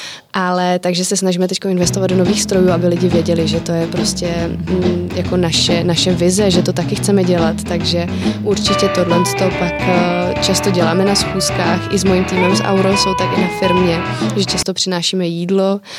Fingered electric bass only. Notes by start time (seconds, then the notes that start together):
1.83 B1
2.11 B1
2.25 D#2
2.54 D#2
2.68 B1
2.97 B1
3.11 F#2
3.39 F#2
3.53 A1
3.96 C#2
4.25 C#2
4.39 E2
4.68 E2
4.82 F#2
5.10 F#2
5.25 E1
5.54 E1
5.67 G#1
5.96 G#1
6.09 E1
6.38 E1
6.52 B1
6.80 B1
6.95 B1
7.38 E2
7.65 E2
7.80 F#2
8.08 F#2
8.23 G#2
8.51 D#2
8.66 E1
8.93 G#1
9.09 B1
9.36 B1
9.51 C#2
9.79 B1
9.94 A1
10.22 E1
10.36 E1
10.64 B1
10.78 B1
11.07 C#2
11.21 D2
11.49 B1
11.63 G#1
11.91 E1
12.06 E1
12.34 G#1
12.48 B1
12.76 B1
12.92 C#2
13.19 B1
13.34 A1
13.62 E1
13.77 E1
14.04 B1
14.19 B1
14.47 C#2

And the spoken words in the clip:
Ale takže se snažíme teď investovat do nových strojů, aby lidi věděli, že to je prostě mm-hmm. jako naše, naše vize, že to taky chceme dělat. Takže určitě tohle to pak eh, často děláme na schůzkách i s mojím týmem z Auro, jsou tak i na firmě, že často přinášíme jídlo